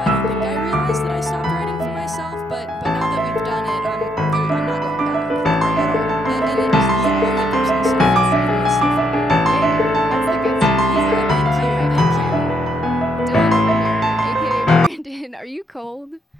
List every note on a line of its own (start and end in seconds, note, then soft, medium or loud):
0.00 0.10 B1 medium
0.00 0.10 G#4 medium
0.00 0.10 E5 medium
0.00 0.10 G#5 medium
0.00 0.10 D6 loud
0.06 0.72 C2 medium
0.06 0.34 E6 loud
0.24 0.51 A4 medium
0.40 0.67 E5 medium
0.56 0.74 A5 medium
0.73 1.42 D2 medium
0.73 1.01 D6 medium
0.89 1.18 A4 medium
1.08 1.37 F5 medium
1.26 1.44 A5 medium
1.44 2.81 E2 medium
1.44 1.73 B5 medium
1.62 1.90 G#4 medium
1.80 2.08 E5 medium
1.97 2.25 G#5 medium
2.13 2.42 B5 medium
2.32 2.61 G#4 medium
2.51 2.79 E5 medium
2.69 2.85 G#5 medium
2.85 4.14 A1 medium
2.85 3.12 A5 medium
3.01 3.29 C6 medium
3.17 3.45 E5 medium
3.36 3.62 A4 medium
3.51 3.78 A5 medium
3.68 3.95 C6 medium
3.85 4.11 E5 medium
4.01 4.18 A4 medium
4.17 5.42 G#1 medium
4.17 4.44 B5 medium
4.33 4.60 D6 medium
4.49 4.66 D4 medium
4.49 4.76 E5 medium
4.67 4.93 B4 medium
4.82 5.08 B5 medium
4.99 5.25 D4 medium
4.99 5.24 D6 medium
5.14 5.40 E5 medium
5.30 5.46 D4 medium
5.30 5.46 B4 medium
5.45 6.70 A1 loud
5.45 5.72 A5 medium
5.61 5.87 C6 loud
5.77 5.94 D4 medium
5.77 6.03 E5 medium
5.94 6.20 A4 medium
6.09 6.35 A5 medium
6.25 6.51 C4 medium
6.25 6.52 C6 medium
6.42 6.68 E5 medium
6.57 6.74 C4 medium
6.57 6.74 A4 medium
6.73 7.98 C2 loud
6.73 7.00 A5 loud
6.89 7.16 C6 loud
7.04 7.22 D4 medium
7.04 7.31 E5 medium
7.22 7.48 A4 medium
7.37 7.64 A5 medium
7.53 7.79 C4 medium
7.53 7.79 C6 medium
7.69 7.95 E5 medium
7.84 8.02 C4 medium
7.84 8.02 A4 medium
8.00 9.26 B1 loud
8.00 8.27 G#5 loud
8.16 8.43 D6 loud
8.32 8.49 D4 medium
8.32 8.59 E5 medium
8.48 8.76 G#4 medium
8.65 8.92 G#5 medium
8.81 9.08 D4 medium
8.81 9.08 D6 medium
8.97 9.24 E5 medium
9.13 9.30 D4 medium
9.13 9.30 G#4 medium
9.30 10.56 A1 loud
9.30 9.56 A5 loud
9.46 9.72 C6 loud
9.62 9.79 D4 medium
9.62 9.88 E5 medium
9.79 10.05 A4 medium
9.95 10.21 A5 medium
10.11 10.37 C4 medium
10.11 10.37 C6 medium
10.27 10.54 E5 medium
10.45 10.61 C4 medium
10.45 10.61 A4 medium
10.61 11.26 C2 loud
10.61 10.87 A5 loud
10.78 11.04 C6 loud
10.96 11.11 D4 medium
10.96 11.22 E5 medium
11.12 11.28 A4 medium
11.29 11.95 D2 medium
11.29 11.56 B5 loud
11.46 11.73 F5 medium
11.62 11.90 B4 medium
11.80 11.97 D3 medium
11.97 13.32 E1 medium
11.97 13.32 E2 medium
11.97 12.25 B5 loud
12.15 12.43 G#5 medium
12.32 12.49 D4 medium
12.32 12.60 E5 medium
12.49 12.77 B4 medium
12.66 12.94 B5 medium
12.83 13.11 B3 medium
12.83 13.11 G#5 medium
13.01 13.29 E5 medium
13.18 13.35 B3 medium
13.18 13.36 B4 medium
13.34 14.64 A1 loud
13.34 14.64 A2 loud
13.34 13.62 E5 medium
13.51 13.79 C6 loud
13.69 13.96 E5 medium
13.85 14.12 C6 medium
14.02 14.29 A5 medium
14.19 14.45 C6 medium
14.35 14.62 C5 medium
14.51 14.68 C6 medium
14.67 14.87 E1 loud
14.67 14.87 E2 loud
14.67 14.87 F5 loud